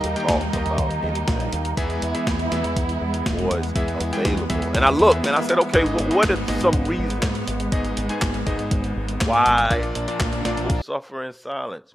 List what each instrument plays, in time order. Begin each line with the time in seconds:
Already playing: electric grand piano D#3 A#3 D#4 G4 D#5, string section G3 A#3 D#4
0.04 picked electric bass D#2, closed hi-hat
0.16 electric grand piano D#3 A#3 D#4 G4 G5, closed hi-hat
0.28 picked electric bass D#2, kick, snare, closed hi-hat
0.41 closed hi-hat
0.53 picked electric bass D#2, electric grand piano D#3 A#3 D#4 G4 D#5, kick, closed hi-hat
0.66 picked electric bass D#2, closed hi-hat
0.78 picked electric bass D#2, kick, closed hi-hat
0.91 closed hi-hat
1.03 picked electric bass D#2
1.15 closed hi-hat
1.28 picked electric bass A#1, kick, snare, closed hi-hat
1.40 closed hi-hat
1.53 picked electric bass D#2, closed hi-hat
1.65 closed hi-hat
1.77 picked electric bass E2, electric grand piano E3 B3 E4 G#4 E5, string section G#3 B3 E4, kick, closed hi-hat
1.90 closed hi-hat
2.02 picked electric bass E2, closed hi-hat
2.14 electric grand piano E3 B3 E4 G#4 E5, closed hi-hat
2.27 picked electric bass E2, kick, snare, closed hi-hat
2.39 closed hi-hat
2.51 picked electric bass E2, electric grand piano E3 B3 E4 G#4 E5, snare, closed hi-hat
2.64 picked electric bass E2, closed hi-hat
2.76 picked electric bass E2, kick, closed hi-hat
2.89 closed hi-hat
3.01 picked electric bass E2
3.14 closed hi-hat
3.26 picked electric bass E1, kick, snare, closed hi-hat
3.39 closed hi-hat
3.51 picked electric bass E2, closed hi-hat
3.63 closed hi-hat
3.75 picked electric bass E2, electric grand piano E3 B3 E4 G#4 E5, kick, closed hi-hat
3.88 closed hi-hat
4.00 picked electric bass E2, closed hi-hat
4.13 electric grand piano E3 B3 E4 G#4 G5, closed hi-hat
4.25 picked electric bass E2, kick, snare, closed hi-hat
4.37 closed hi-hat
4.50 picked electric bass E2, electric grand piano E3 B3 E4 G#4 E5, kick, closed hi-hat
4.62 picked electric bass E2, closed hi-hat
4.75 picked electric bass E2, kick, snare, closed hi-hat
4.87 closed hi-hat
4.99 picked electric bass E2, closed hi-hat
5.12 electric grand piano E3 B3 E4 G#4 E5, closed hi-hat
5.24 snare, closed hi-hat
5.36 electric grand piano E3 B3 E4 G#4 E5, closed hi-hat
5.49 closed hi-hat
5.61 closed hi-hat
5.74 picked electric bass G#1, electric grand piano G#2 B3 D#4 G#4 D#5, string section G#3, kick, closed hi-hat
5.86 closed hi-hat
5.99 picked electric bass G#1, closed hi-hat
6.11 electric grand piano G#2 B3 D#4 G#4 D#5, closed hi-hat
6.23 picked electric bass G#1, kick, snare, clap, closed hi-hat
6.36 closed hi-hat
6.48 picked electric bass G#1, electric grand piano G#2 B3 D#4 G#4 D#5, snare, closed hi-hat
6.61 picked electric bass G#1, closed hi-hat
6.73 picked electric bass G#1, kick, closed hi-hat
6.85 closed hi-hat
6.98 picked electric bass G#1
7.10 closed hi-hat
7.22 picked electric bass G#2, kick, snare, clap, closed hi-hat
7.35 closed hi-hat
7.48 picked electric bass G#1, closed hi-hat
7.60 closed hi-hat
7.72 picked electric bass G#1, electric grand piano G#2 B3 D#4 G#4 D#5, kick, closed hi-hat
7.85 closed hi-hat
7.97 picked electric bass G#1, closed hi-hat
8.09 electric grand piano G#2 B3 D#4 G#4 G#5, closed hi-hat
8.22 picked electric bass G#1, kick, snare, clap, closed hi-hat
8.34 closed hi-hat
8.47 picked electric bass G#1, electric grand piano G#2 B3 D#4 G#4 D#5, kick, closed hi-hat
8.59 picked electric bass G#1, closed hi-hat
8.71 picked electric bass G#1, kick, closed hi-hat
8.84 closed hi-hat
8.96 picked electric bass G#1
9.09 closed hi-hat
9.21 picked electric bass G#2, kick, snare, clap, closed hi-hat
9.33 closed hi-hat
9.46 picked electric bass G#1, closed hi-hat
9.58 closed hi-hat
9.70 picked electric bass A#1, electric grand piano A#2 A#3 D4 F4 D5, string section F3 A#3 D4, kick, closed hi-hat
9.83 closed hi-hat
9.95 picked electric bass A#1, closed hi-hat
10.08 electric grand piano A#2 A#3 D4 F4 D5, closed hi-hat
10.20 picked electric bass A#1, kick, snare, clap, closed hi-hat
10.33 closed hi-hat
10.45 picked electric bass A#1, electric grand piano A#2 A#3 D4 F4 D5, snare, closed hi-hat
10.57 picked electric bass A#1, closed hi-hat
10.70 picked electric bass A#1, kick, closed hi-hat